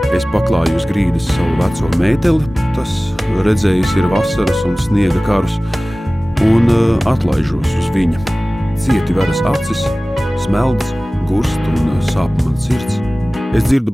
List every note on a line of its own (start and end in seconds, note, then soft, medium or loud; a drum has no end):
0.01 0.28 C#2 medium
0.01 0.64 E3 soft
0.01 0.65 A3 medium
0.01 0.67 C#4 medium
0.01 0.68 A4 medium
0.01 0.94 C#5 medium
0.01 cajon bass medium
0.35 0.86 B1 medium
0.35 cajon slap soft
0.53 cajon slap soft
0.65 1.28 E3 medium
0.65 1.29 A3 medium
0.65 1.31 C#4 medium
0.65 1.31 A4 medium
0.65 cajon slap loud
0.83 cajon slap soft
0.97 1.23 A#1 medium
0.97 cajon slap soft
1.14 cajon slap soft
1.27 1.69 B1 medium
1.27 2.55 B2 medium
1.27 2.55 E3 medium
1.27 2.56 A3 medium
1.27 cajon bass loud
1.31 2.57 C#4 medium
1.31 2.58 A4 medium
1.61 cajon bass medium
1.76 cajon slap soft
1.78 1.90 A1 medium
1.78 cajon slap soft
1.93 2.18 G#1 medium
1.93 cajon slap loud
2.08 cajon slap soft
2.24 2.50 A1 medium
2.24 cajon bass medium
2.42 cajon slap soft
2.55 2.82 B1 medium
2.55 3.18 E3 medium
2.55 3.20 A3 medium
2.55 3.21 C#4 medium
2.55 3.21 A4 medium
2.55 cajon bass medium
2.88 3.13 F#1 medium
2.88 cajon slap soft
3.06 cajon slap soft
3.19 3.45 G#1 medium
3.19 3.82 E3 medium
3.19 3.83 A3 medium
3.19 3.84 C#4 medium
3.19 3.85 A4 medium
3.19 cajon slap loud
3.36 cajon slap soft
3.50 3.77 F1 medium
3.50 cajon slap soft
3.67 cajon slap soft
3.80 4.22 F#1 medium
3.80 5.08 F#2 medium
3.80 5.09 C#3 medium
3.80 5.07 E3 medium
3.80 5.08 A3 medium
3.80 4.16 A4 medium
3.80 cajon bass medium
3.84 5.09 C#4 medium
3.84 5.10 A4 medium
4.01 cajon slap soft
4.15 4.48 C#5 medium
4.15 cajon slap soft
4.31 4.44 G#1 medium
4.31 cajon slap soft
4.47 4.72 F#1 medium
4.47 5.12 B4 medium
4.47 cajon slap loud
4.78 5.04 A1 medium
4.78 cajon bass medium
4.96 cajon slap soft
5.08 5.36 G#1 medium
5.08 5.71 E3 soft
5.08 5.72 A3 medium
5.08 5.73 C#4 medium
5.08 6.01 A4 medium
5.08 5.74 A4 medium
5.08 cajon bass medium
5.43 5.93 A1 medium
5.43 cajon slap soft
5.61 cajon slap soft
5.72 6.36 E3 soft
5.72 6.37 A3 medium
5.72 6.37 C#4 medium
5.72 6.38 A4 medium
5.72 cajon slap loud
5.91 cajon slap soft
6.05 6.31 F1 medium
6.05 cajon slap soft
6.22 cajon slap soft
6.35 6.76 F#1 medium
6.35 7.63 F#2 medium
6.35 7.63 C#3 medium
6.35 7.60 E3 medium
6.35 7.62 A3 medium
6.35 7.63 C#4 medium
6.35 cajon bass loud
6.40 7.64 A4 medium
6.56 cajon slap soft
6.69 cajon bass medium
6.85 6.98 E1 medium
6.85 cajon slap soft
7.01 7.26 F#1 medium
7.01 cajon slap loud
7.32 7.58 A1 medium
7.32 cajon bass medium
7.50 cajon slap soft
7.62 7.89 E1 medium
7.62 8.24 E3 medium
7.62 8.25 A3 medium
7.62 8.27 C#4 medium
7.62 8.28 A4 medium
7.62 cajon bass medium
7.97 8.21 F#1 medium
7.97 cajon slap soft
8.14 cajon slap soft
8.25 8.53 G#1 medium
8.25 8.89 E3 medium
8.25 8.90 A3 medium
8.25 8.90 C#4 medium
8.25 8.91 A4 medium
8.25 cajon slap loud
8.44 cajon slap soft
8.58 8.85 G1 medium
8.58 cajon slap soft
8.75 cajon slap soft
8.89 9.30 G#1 medium
8.89 9.85 G#2 medium
8.89 9.85 D#3 medium
8.89 9.85 F#3 medium
8.89 9.86 B3 medium
8.89 9.83 D#4 medium
8.89 9.04 G#4 medium
8.89 9.83 G#4 medium
8.89 cajon bass loud
9.09 cajon slap soft
9.21 9.54 B4 medium
9.21 cajon slap soft
9.39 9.52 A1 medium
9.39 cajon slap soft
9.54 9.86 F#1 medium
9.54 10.19 C#5 loud
9.54 cajon slap loud
9.83 10.11 G#1 medium
9.83 10.15 F#3 soft
9.83 10.17 B3 soft
9.83 10.17 D#4 soft
9.83 10.16 G#4 soft
9.83 cajon bass medium
10.03 cajon slap soft
10.16 10.43 F#1 medium
10.16 10.78 F#3 medium
10.16 10.80 B3 medium
10.16 10.80 D#4 medium
10.16 10.82 G#4 medium
10.16 11.08 B4 medium
10.16 cajon bass medium
10.49 11.00 G#1 medium
10.49 cajon slap soft
10.68 cajon slap soft
10.79 11.43 F#3 medium
10.79 11.45 B3 medium
10.79 11.44 D#4 medium
10.79 11.47 G#4 medium
10.79 cajon slap loud
10.98 cajon slap soft
11.12 11.38 G1 medium
11.12 cajon slap soft
11.30 cajon slap soft
11.42 11.84 G#1 medium
11.42 12.70 G#2 medium
11.42 12.70 D#3 medium
11.42 12.69 F#3 medium
11.42 12.71 B3 medium
11.42 cajon bass loud
11.46 12.71 D#4 medium
11.46 12.73 G#4 loud
11.76 cajon bass medium
11.92 12.08 F#1 medium
11.92 cajon slap soft
11.94 cajon slap soft
12.08 12.33 G#1 medium
12.08 cajon slap loud
12.24 cajon slap soft
12.39 12.64 B1 medium
12.39 cajon bass medium
12.56 cajon slap soft
12.70 13.32 F#3 medium
12.70 13.34 B3 medium
12.70 13.34 D#4 medium
12.70 13.36 G#4 medium
12.70 cajon bass medium
12.88 13.00 G#2 medium
13.03 13.16 G#1 medium
13.03 cajon slap soft
13.20 13.31 A1 medium
13.20 cajon slap soft
13.33 13.71 F#3 medium
13.33 13.71 B3 medium
13.33 13.71 D#4 medium
13.33 13.71 G#4 medium
13.33 cajon slap soft
13.50 13.63 B1 medium
13.50 cajon slap soft
13.65 13.71 B1 medium
13.65 cajon bass medium